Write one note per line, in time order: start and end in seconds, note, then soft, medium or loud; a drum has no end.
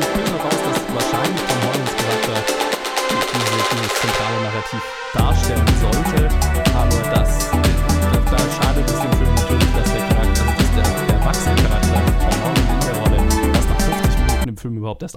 0.00 0.33 D2 loud
0.00 4.20 E2 medium
0.00 0.49 C3 medium
0.00 1.16 E3 medium
0.00 0.49 G3 medium
0.00 0.10 G3 medium
0.00 0.49 D4 medium
0.00 4.20 D4 medium
0.00 4.21 D4 medium
0.00 1.16 E4 loud
0.00 4.17 G4 medium
0.00 4.21 A4 medium
0.00 4.20 C5 medium
0.00 1.21 D5 medium
0.00 1.16 E5 loud
0.00 4.21 G5 medium
0.00 4.17 C6 medium
0.00 snare medium
0.00 open hi-hat medium
0.00 riser medium
0.00 low woodblock medium
0.00 shaker medium
0.15 0.26 A3 medium
0.15 percussion blips loud
0.15 shaker soft
0.27 0.38 C4 medium
0.27 kick loud
0.27 snare medium
0.27 shaker medium
0.40 0.48 A1 medium
0.40 0.47 D4 loud
0.40 low woodblock medium
0.40 shaker soft
0.52 1.23 C3 medium
0.52 0.59 D3 medium
0.52 1.23 G3 medium
0.52 1.23 D4 medium
0.52 snare medium
0.52 open hi-hat loud
0.52 percussion blips loud
0.52 shaker medium
0.64 0.71 G3 medium
0.64 shaker soft
0.76 0.85 E2 medium
0.76 0.84 A3 medium
0.76 kick loud
0.76 snare medium
0.76 low woodblock medium
0.76 shaker medium
0.89 0.96 C4 medium
0.89 percussion blips loud
0.89 shaker soft
1.01 1.08 D4 medium
1.01 snare medium
1.01 open hi-hat medium
1.01 shaker medium
1.13 1.24 D3 medium
1.13 low woodblock medium
1.13 shaker soft
1.25 1.56 D2 loud
1.25 1.60 C3 medium
1.25 1.37 D3 medium
1.25 1.60 G3 medium
1.25 1.71 G3 medium
1.25 1.60 D4 loud
1.25 1.71 G4 loud
1.25 4.18 C5 medium
1.25 1.71 G5 loud
1.25 kick loud
1.25 snare medium
1.25 percussion blips medium
1.25 shaker medium
1.38 1.45 G3 medium
1.38 snare medium
1.38 shaker soft
1.50 1.58 A3 medium
1.50 snare medium
1.50 open hi-hat loud
1.50 low woodblock medium
1.50 shaker medium
1.63 1.93 D2 loud
1.63 2.45 C3 medium
1.63 2.45 G3 medium
1.63 1.70 C4 medium
1.63 2.45 D4 medium
1.63 snare medium
1.63 percussion blips loud
1.63 shaker soft
1.74 1.82 G3 loud
1.74 2.63 A3 medium
1.74 2.63 A4 loud
1.74 2.63 A5 loud
1.74 kick loud
1.74 snare loud
1.74 shaker medium
1.87 1.94 D3 medium
1.87 snare medium
1.87 low woodblock medium
1.87 shaker soft
1.99 2.07 D1 medium
1.99 2.07 G3 medium
1.99 snare loud
1.99 open hi-hat medium
1.99 percussion blips loud
1.99 shaker medium
2.12 2.22 A3 medium
2.12 snare medium
2.12 shaker soft
2.24 2.35 C4 medium
2.24 kick loud
2.24 snare loud
2.24 low woodblock medium
2.24 shaker medium
2.36 2.66 C2 medium
2.36 2.44 D4 loud
2.36 snare medium
2.36 percussion blips loud
2.36 shaker soft
2.48 3.19 C3 medium
2.48 2.56 D3 medium
2.48 3.19 G3 medium
2.48 3.19 D4 medium
2.48 snare loud
2.48 open hi-hat loud
2.48 shaker medium
2.61 2.68 G3 medium
2.61 snare medium
2.61 low woodblock medium
2.61 shaker soft
2.73 3.03 D2 medium
2.73 2.81 A3 medium
2.73 5.09 C4 medium
2.73 5.09 C5 loud
2.73 4.20 C6 loud
2.73 kick loud
2.73 snare loud
2.73 percussion blips loud
2.73 shaker medium
2.86 2.93 C4 medium
2.86 snare medium
2.86 shaker soft
2.98 3.05 D4 medium
2.98 snare loud
2.98 open hi-hat medium
2.98 low woodblock medium
2.98 shaker medium
3.10 3.21 D3 medium
3.10 snare medium
3.10 percussion blips loud
3.10 shaker soft
3.22 3.30 D2 medium
3.22 3.56 C3 loud
3.22 3.56 G3 medium
3.22 3.56 D4 loud
3.22 kick loud
3.22 snare loud
3.22 shaker medium
3.29 snare medium
3.35 3.42 G3 medium
3.35 snare loud
3.35 low woodblock medium
3.35 shaker soft
3.41 snare loud
3.47 3.54 A3 medium
3.47 snare loud
3.47 open hi-hat loud
3.47 percussion blips loud
3.47 shaker medium
3.53 snare loud
3.59 3.89 D2 medium
3.59 4.20 C3 medium
3.59 4.20 G3 medium
3.59 3.67 C4 medium
3.59 4.20 D4 medium
3.59 snare medium
3.59 shaker soft
3.65 snare medium
3.71 3.79 G3 loud
3.71 kick loud
3.71 snare loud
3.71 low woodblock medium
3.71 shaker medium
3.78 snare medium
3.84 3.91 D3 medium
3.84 snare loud
3.84 percussion blips loud
3.84 shaker soft
3.90 snare medium
3.96 4.20 D2 loud
3.96 4.04 G3 medium
3.96 snare loud
3.96 open hi-hat medium
3.96 shaker medium
4.02 snare medium
4.09 4.19 A3 medium
4.09 snare loud
4.09 low woodblock medium
4.09 shaker soft
4.15 snare loud
5.19 5.49 E2 loud
5.19 5.53 D3 medium
5.19 5.30 D3 medium
5.19 5.64 G3 medium
5.19 5.53 G3 medium
5.19 5.53 E4 loud
5.19 14.44 E4 medium
5.19 5.64 G4 loud
5.19 9.08 E5 medium
5.19 5.64 G5 loud
5.19 13.02 D6 medium
5.19 kick loud
5.19 sub drop medium
5.19 shaker medium
5.32 5.39 E3 medium
5.32 low woodblock medium
5.32 shaker soft
5.43 5.51 G3 medium
5.43 13.06 B4 medium
5.43 open hi-hat loud
5.43 shaker medium
5.56 5.86 E2 loud
5.56 6.39 D3 medium
5.56 6.39 E3 medium
5.56 5.63 B3 medium
5.56 6.39 E4 medium
5.56 shaker soft
5.68 5.76 E3 loud
5.68 6.57 F#3 medium
5.68 6.57 F#4 loud
5.68 6.57 F#5 loud
5.68 kick loud
5.68 snare loud
5.68 low woodblock soft
5.68 shaker medium
5.81 5.88 D3 medium
5.81 shaker soft
5.93 6.01 E1 medium
5.93 6.00 E3 medium
5.93 open hi-hat medium
5.93 percussion blips medium
5.93 shaker medium
6.01 14.44 E5 medium
6.05 6.16 G3 medium
6.05 low woodblock medium
6.05 shaker soft
6.17 6.29 B3 medium
6.17 kick loud
6.17 shaker medium
6.30 6.60 D2 medium
6.30 6.37 D4 loud
6.30 shaker soft
6.42 6.49 D3 medium
6.42 open hi-hat loud
6.42 low woodblock medium
6.42 shaker medium
6.55 6.62 E3 medium
6.55 shaker soft
6.66 6.97 E2 medium
6.66 9.03 D3 medium
6.66 6.74 G3 medium
6.66 9.03 D4 loud
6.66 9.03 D5 loud
6.66 kick loud
6.66 snare loud
6.66 percussion blips medium
6.66 shaker medium
6.79 6.86 B3 medium
6.79 low woodblock medium
6.79 shaker soft
6.91 7.13 D3 medium
6.91 7.13 G3 medium
6.91 6.99 D4 medium
6.91 7.13 E4 medium
6.91 open hi-hat medium
6.91 shaker medium
7.04 7.14 D3 medium
7.04 shaker soft
7.16 7.24 E2 medium
7.16 7.50 D3 medium
7.16 7.27 D3 medium
7.16 7.50 G3 medium
7.16 7.50 E4 loud
7.16 kick loud
7.16 low woodblock medium
7.16 shaker medium
7.28 7.35 E3 medium
7.28 shaker soft
7.40 7.48 G3 medium
7.40 open hi-hat loud
7.40 shaker medium
7.53 7.83 E2 medium
7.53 8.36 D3 medium
7.53 8.36 G3 medium
7.53 7.60 B3 medium
7.53 8.36 E4 medium
7.53 low woodblock medium
7.53 shaker soft
7.65 7.72 E3 loud
7.65 kick loud
7.65 snare loud
7.65 shaker medium
7.77 7.85 D3 medium
7.77 shaker soft
7.89 8.20 E2 loud
7.89 7.97 E3 medium
7.89 open hi-hat loud
7.89 percussion blips medium
7.89 low woodblock medium
7.89 shaker medium
8.02 8.13 G3 medium
8.02 shaker soft
8.14 8.25 B3 medium
8.14 kick loud
8.14 shaker medium
8.27 8.34 B1 medium
8.27 8.34 D4 loud
8.27 low woodblock medium
8.27 shaker soft
8.39 8.46 D3 medium
8.39 snare medium
8.39 open hi-hat loud
8.39 percussion blips medium
8.39 shaker medium
8.51 8.58 E3 medium
8.51 shaker soft
8.63 8.72 F#2 medium
8.63 8.71 G3 medium
8.63 kick loud
8.63 snare loud
8.63 low woodblock soft
8.63 shaker medium
8.76 8.83 B3 medium
8.76 shaker soft
8.88 9.09 D3 medium
8.88 9.09 G3 medium
8.88 8.95 D4 medium
8.88 9.09 E4 medium
8.88 open hi-hat loud
8.88 shaker medium
9.01 9.11 D3 medium
9.01 low woodblock medium
9.01 shaker soft
9.12 9.43 E2 loud
9.12 9.47 D3 medium
9.12 9.24 D3 medium
9.12 9.47 G3 medium
9.12 9.58 B3 medium
9.12 9.47 E4 loud
9.12 9.58 B4 loud
9.12 13.02 E5 medium
9.12 9.58 B5 loud
9.12 kick loud
9.12 shaker medium
9.25 9.32 E3 medium
9.25 shaker soft
9.37 9.45 G3 medium
9.37 open hi-hat loud
9.37 low woodblock medium
9.37 shaker medium
9.50 9.80 E2 loud
9.50 10.32 D3 medium
9.50 10.32 G3 medium
9.50 9.57 B3 medium
9.50 10.32 E4 medium
9.50 shaker soft
9.61 9.69 E3 loud
9.61 10.50 G3 medium
9.61 10.50 G4 loud
9.61 10.50 G5 loud
9.61 kick loud
9.61 snare loud
9.61 shaker medium
9.74 9.81 D3 medium
9.74 low woodblock medium
9.74 shaker soft
9.86 9.95 E1 medium
9.86 9.94 E3 medium
9.86 open hi-hat loud
9.86 percussion blips medium
9.86 shaker medium
9.99 10.09 G3 medium
9.99 shaker soft
10.11 10.22 B3 medium
10.11 kick loud
10.11 low woodblock medium
10.11 shaker medium
10.23 10.53 D2 medium
10.23 10.30 D4 loud
10.23 shaker soft
10.35 10.43 D3 medium
10.35 open hi-hat loud
10.35 shaker medium
10.48 10.55 E3 medium
10.48 low woodblock medium
10.48 shaker soft
10.60 10.90 E2 medium
10.60 12.96 F#3 medium
10.60 10.67 G3 medium
10.60 12.96 F#4 loud
10.60 12.96 F#5 loud
10.60 kick loud
10.60 snare loud
10.60 percussion blips medium
10.60 shaker medium
10.73 10.80 B3 medium
10.73 shaker soft
10.84 11.06 D3 medium
10.84 11.06 G3 medium
10.84 10.92 D4 medium
10.84 11.06 E4 medium
10.84 open hi-hat loud
10.84 low woodblock medium
10.84 shaker medium
10.97 11.08 D3 medium
10.97 shaker soft
11.09 11.17 E2 medium
11.09 11.20 D3 medium
11.09 11.43 D3 medium
11.09 11.43 E3 medium
11.09 11.43 E4 loud
11.09 kick loud
11.09 shaker medium
11.22 11.29 E3 medium
11.22 low woodblock medium
11.22 shaker soft
11.34 11.41 G3 medium
11.34 open hi-hat loud
11.34 shaker medium
11.46 11.76 E2 medium
11.46 12.29 D3 medium
11.46 12.29 E3 medium
11.46 11.53 B3 medium
11.46 12.29 E4 medium
11.46 shaker soft
11.58 11.66 E3 loud
11.58 kick loud
11.58 snare loud
11.58 low woodblock medium
11.58 shaker medium
11.71 11.78 D3 medium
11.71 shaker soft
11.83 12.13 E2 loud
11.83 11.90 E3 medium
11.83 open hi-hat loud
11.83 percussion blips medium
11.83 shaker medium
11.95 12.06 G3 medium
11.95 low woodblock medium
11.95 shaker soft
12.07 12.19 B3 medium
12.07 kick loud
12.07 shaker medium
12.20 12.28 B1 medium
12.20 12.27 D4 loud
12.20 shaker soft
12.32 12.40 D3 medium
12.32 snare medium
12.32 open hi-hat loud
12.32 percussion blips medium
12.32 low woodblock medium
12.32 shaker medium
12.45 12.52 E3 medium
12.45 shaker soft
12.56 12.65 F#2 medium
12.56 12.64 G3 medium
12.56 kick loud
12.56 snare loud
12.56 shaker medium
12.69 12.76 B3 medium
12.69 low woodblock medium
12.69 shaker soft
12.81 13.03 D3 medium
12.81 13.03 G3 medium
12.81 12.89 D4 medium
12.81 13.03 E4 medium
12.81 open hi-hat medium
12.81 shaker medium
12.94 13.04 D3 medium
12.94 shaker soft
13.05 13.36 D2 loud
13.05 13.40 C3 medium
13.05 13.17 D3 medium
13.05 13.40 G3 medium
13.05 13.51 A3 medium
13.05 13.40 D4 loud
13.05 14.44 D4 medium
13.05 13.51 A4 loud
13.05 14.44 D5 medium
13.05 13.51 A5 medium
13.05 14.44 C6 loud
13.05 kick loud
13.05 shaker medium
13.18 13.25 G3 medium
13.18 low woodblock medium
13.18 shaker soft
13.30 13.38 A3 medium
13.30 open hi-hat loud
13.30 shaker medium
13.43 13.73 D2 loud
13.43 14.26 C3 medium
13.43 14.26 G3 medium
13.43 13.50 C4 medium
13.43 14.26 D4 medium
13.43 shaker soft
13.55 13.62 G3 loud
13.55 14.44 G3 medium
13.55 14.44 G4 loud
13.55 14.44 G5 loud
13.55 kick loud
13.55 snare loud
13.55 low woodblock medium
13.55 shaker medium
13.60 14.44 A4 medium
13.68 13.75 D3 medium
13.68 shaker soft
13.79 13.88 D1 medium
13.79 13.87 G3 medium
13.79 open hi-hat medium
13.79 percussion blips loud
13.79 shaker medium
13.92 14.03 A3 medium
13.92 low woodblock medium
13.92 shaker soft
14.04 14.15 C4 medium
14.04 kick loud
14.04 shaker medium
14.17 14.44 C2 medium
14.17 14.24 D4 loud
14.17 shaker soft
14.29 14.36 D3 medium
14.29 open hi-hat loud
14.29 low woodblock medium
14.29 shaker medium
14.38 14.44 C5 medium